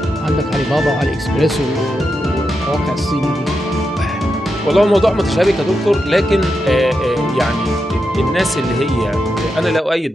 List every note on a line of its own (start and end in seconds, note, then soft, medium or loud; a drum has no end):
0.00 0.12 A1 loud
0.00 1.98 C3 medium
0.00 1.98 E3 medium
0.00 1.96 A3 medium
0.00 0.14 E4 loud
0.00 1.98 E4 medium
0.00 3.93 A4 loud
0.00 0.54 E6 loud
0.00 kick loud
0.00 closed hi-hat medium
0.16 0.26 D4 medium
0.16 closed hi-hat medium
0.28 0.37 A1 loud
0.28 0.43 A3 medium
0.28 0.43 C4 medium
0.28 0.38 C4 medium
0.28 0.43 E4 medium
0.28 0.43 A4 medium
0.28 kick loud
0.28 closed hi-hat medium
0.40 0.50 D4 medium
0.40 closed hi-hat medium
0.52 0.61 A1 loud
0.52 0.63 D4 medium
0.52 1.75 A6 loud
0.52 snare loud
0.52 closed hi-hat medium
0.65 0.85 E4 medium
0.65 closed hi-hat medium
0.77 0.86 A1 loud
0.77 0.92 A3 medium
0.77 0.92 C4 medium
0.77 0.92 E4 medium
0.77 0.92 A4 medium
0.77 open hi-hat medium
0.90 closed hi-hat medium
1.01 1.22 C4 medium
1.01 kick loud
1.01 closed hi-hat medium
1.14 1.23 A1 medium
1.14 closed hi-hat medium
1.26 1.41 A3 medium
1.26 1.41 C4 medium
1.26 1.41 E4 medium
1.26 1.36 E4 medium
1.26 1.41 A4 loud
1.26 kick medium
1.26 closed hi-hat medium
1.38 1.47 A2 loud
1.38 1.49 G4 medium
1.38 closed hi-hat medium
1.51 1.60 A1 loud
1.51 1.71 F4 medium
1.51 snare loud
1.51 clap loud
1.51 closed hi-hat medium
1.63 closed hi-hat medium
1.75 1.84 A2 medium
1.75 1.90 A3 loud
1.75 1.90 C4 medium
1.75 1.90 E4 medium
1.75 1.86 E4 medium
1.75 1.90 C5 loud
1.75 open hi-hat medium
1.88 1.98 D4 medium
1.88 closed hi-hat medium
2.00 2.09 D2 loud
2.00 3.95 D3 medium
2.00 3.95 F3 medium
2.00 9.80 A3 medium
2.00 2.10 E4 loud
2.00 3.95 F4 medium
2.00 2.26 F6 loud
2.00 kick loud
2.00 closed hi-hat medium
2.12 2.22 D4 medium
2.12 closed hi-hat medium
2.24 2.33 D2 loud
2.24 2.39 A3 medium
2.24 2.35 C4 medium
2.24 2.39 D4 medium
2.24 2.39 F4 medium
2.24 2.39 A4 medium
2.24 2.51 E6 loud
2.24 kick loud
2.24 closed hi-hat medium
2.37 2.46 D2 loud
2.37 2.47 D4 medium
2.37 closed hi-hat medium
2.49 2.58 D2 loud
2.49 2.59 D4 medium
2.49 2.76 D6 loud
2.49 snare loud
2.49 closed hi-hat medium
2.61 2.82 F4 medium
2.61 closed hi-hat medium
2.74 2.83 D3 loud
2.74 2.88 A3 medium
2.74 2.89 D4 medium
2.74 2.88 F4 medium
2.74 2.88 A4 medium
2.74 2.98 C6 medium
2.74 kick loud
2.74 closed hi-hat medium
2.86 closed hi-hat medium
2.98 3.07 D2 loud
2.98 3.19 D4 medium
2.98 3.44 D6 loud
2.98 kick loud
2.98 closed hi-hat medium
3.11 closed hi-hat medium
3.23 3.32 D3 loud
3.23 3.38 A3 medium
3.23 3.38 D4 medium
3.23 3.38 F4 medium
3.23 3.33 F4 medium
3.23 3.38 A4 medium
3.23 closed hi-hat medium
3.35 3.45 G4 medium
3.35 closed hi-hat medium
3.47 3.56 D2 loud
3.47 3.68 F4 medium
3.47 3.98 D6 loud
3.47 snare loud
3.47 clap loud
3.47 closed hi-hat medium
3.60 closed hi-hat medium
3.72 3.81 D2 loud
3.72 3.87 A3 medium
3.72 3.87 D4 medium
3.72 3.82 E4 medium
3.72 3.87 F4 medium
3.72 3.87 A4 medium
3.72 open hi-hat medium
3.84 3.95 D4 medium
3.84 closed hi-hat medium
3.97 4.06 A1 loud
3.97 5.91 C#3 medium
3.97 5.91 G3 medium
3.97 5.91 E4 medium
3.97 4.07 E4 loud
3.97 5.91 G4 loud
3.97 4.48 C#6 loud
3.97 kick loud
3.97 closed hi-hat medium
4.09 4.19 D4 medium
4.09 closed hi-hat medium
4.21 4.30 A1 loud
4.21 4.36 A3 medium
4.21 4.31 C#4 medium
4.21 4.36 C#4 medium
4.21 4.36 E4 medium
4.21 4.36 G4 medium
4.21 kick loud
4.21 closed hi-hat medium
4.34 4.44 D4 medium
4.34 closed hi-hat medium
4.46 4.55 A1 loud
4.46 4.56 C#4 medium
4.46 5.69 E6 loud
4.46 snare loud
4.46 closed hi-hat medium
4.58 4.78 E4 medium
4.58 closed hi-hat medium
4.70 4.79 A1 loud
4.70 4.85 A3 medium
4.70 4.85 C#4 medium
4.70 4.85 E4 medium
4.70 4.85 A4 medium
4.70 closed hi-hat medium
4.83 closed hi-hat medium
4.95 5.15 C#4 loud
4.95 kick loud
4.95 closed hi-hat medium
5.07 5.16 A1 loud
5.07 closed hi-hat medium
5.20 5.34 A3 medium
5.20 5.34 C#4 medium
5.20 5.34 E4 medium
5.20 5.30 E4 medium
5.20 5.34 G4 loud
5.20 kick medium
5.20 closed hi-hat medium
5.32 5.41 A2 loud
5.32 5.42 F4 medium
5.32 closed hi-hat medium
5.44 5.53 A1 loud
5.44 5.65 E4 medium
5.44 snare loud
5.44 clap loud
5.44 closed hi-hat medium
5.57 closed hi-hat medium
5.69 5.78 A2 loud
5.69 5.84 A3 loud
5.69 5.84 C#4 medium
5.69 5.79 D4 medium
5.69 5.84 E4 medium
5.69 5.84 G4 loud
5.69 open hi-hat medium
5.81 5.91 C#4 medium
5.81 closed hi-hat medium
5.93 6.02 D2 loud
5.93 7.88 D3 medium
5.93 7.88 F3 medium
5.93 6.04 E4 loud
5.93 7.88 F4 medium
5.93 7.88 A4 loud
5.93 6.20 F6 loud
5.93 kick loud
5.93 closed hi-hat medium
6.06 6.16 D4 medium
6.06 closed hi-hat medium
6.18 6.27 D2 loud
6.18 6.33 A3 medium
6.18 6.28 C4 medium
6.18 6.33 D4 medium
6.18 6.33 F4 medium
6.18 6.33 A4 medium
6.18 6.69 E6 loud
6.18 kick loud
6.18 closed hi-hat medium
6.30 6.39 D2 loud
6.30 6.41 D4 medium
6.30 closed hi-hat medium
6.43 6.52 D2 loud
6.43 6.53 D4 medium
6.43 snare loud
6.43 closed hi-hat medium
6.55 6.75 F4 medium
6.55 closed hi-hat medium
6.67 6.76 D3 loud
6.67 6.82 A3 medium
6.67 6.82 D4 medium
6.67 6.82 F4 medium
6.67 6.82 A4 medium
6.67 6.93 C6 loud
6.67 kick loud
6.67 closed hi-hat medium
6.80 closed hi-hat medium
6.92 7.01 D2 loud
6.92 7.12 D4 loud
6.92 7.18 D6 loud
6.92 kick loud
6.92 closed hi-hat medium
7.04 closed hi-hat medium
7.16 7.25 D3 loud
7.16 7.31 A3 medium
7.16 7.31 D4 medium
7.16 7.31 F4 medium
7.16 7.27 F4 medium
7.16 7.31 A4 medium
7.16 7.42 C6 loud
7.16 closed hi-hat medium
7.29 7.39 G4 medium
7.29 closed hi-hat medium
7.41 7.50 D2 loud
7.41 7.61 F4 medium
7.41 7.89 D6 loud
7.41 snare loud
7.41 clap loud
7.41 closed hi-hat medium
7.53 closed hi-hat medium
7.66 7.75 D2 loud
7.66 7.80 A3 medium
7.66 7.80 D4 medium
7.66 7.76 E4 medium
7.66 7.80 F4 medium
7.66 7.80 A4 medium
7.66 open hi-hat medium
7.78 7.88 D4 medium
7.78 closed hi-hat medium
7.90 7.99 A1 loud
7.90 9.80 C3 medium
7.90 9.80 E3 medium
7.90 9.80 E4 medium
7.90 8.00 E4 loud
7.90 9.80 A4 loud
7.90 8.41 C6 loud
7.90 kick loud
7.90 closed hi-hat medium
8.03 8.13 D4 medium
8.03 closed hi-hat medium
8.15 8.24 A1 loud
8.15 8.30 A3 medium
8.15 8.29 C4 medium
8.15 8.25 C4 medium
8.15 8.29 E4 medium
8.15 8.29 A4 medium
8.15 kick loud
8.15 closed hi-hat medium
8.27 8.37 D4 medium
8.27 closed hi-hat medium
8.39 8.48 A1 loud
8.39 8.50 D4 medium
8.39 8.90 E6 loud
8.39 snare loud
8.39 closed hi-hat medium
8.52 8.72 E4 medium
8.52 closed hi-hat medium
8.64 8.73 A1 loud
8.64 8.79 A3 medium
8.64 8.79 C4 medium
8.64 8.79 E4 medium
8.64 8.79 A4 medium
8.64 open hi-hat medium
8.76 closed hi-hat medium
8.88 9.09 C4 medium
8.88 9.13 C6 medium
8.88 kick loud
8.88 closed hi-hat medium
9.01 9.10 A1 medium
9.01 closed hi-hat medium
9.13 9.28 A3 medium
9.13 9.28 C4 medium
9.13 9.28 E4 medium
9.13 9.23 E4 medium
9.13 9.28 A4 medium
9.13 9.59 C6 medium
9.13 kick medium
9.13 closed hi-hat medium
9.25 9.34 A2 loud
9.25 9.36 G4 medium
9.25 closed hi-hat medium
9.38 9.47 A1 loud
9.38 9.58 F4 medium
9.38 snare loud
9.38 clap loud
9.38 closed hi-hat medium
9.50 closed hi-hat medium
9.62 9.71 A2 medium
9.62 9.77 A3 medium
9.62 9.77 C4 medium
9.62 9.77 E4 medium
9.62 9.72 E4 medium
9.62 9.77 A4 medium
9.62 open hi-hat medium
9.75 9.80 D4 medium
9.75 closed hi-hat medium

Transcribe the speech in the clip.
عندك علي بابا وعلي اكسبريس وال- والمواقع الصيني دي. والله الموضوع متشابك يا دكتور لكن آه، آه، يعني الناس اللي هي أنا لا أؤيد